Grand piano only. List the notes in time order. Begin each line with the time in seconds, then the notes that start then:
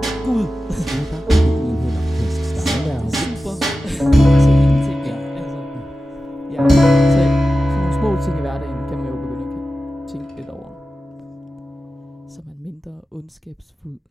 Already playing: F#3 A3 C4 E4 G#4 F#5
1.27 A3 D#4 F#4
4.00 C#3
4.06 C#4
4.13 D#4
4.19 E4
4.25 B4
6.59 C#3
6.65 C#4
6.70 D#4
6.77 E4
6.83 B4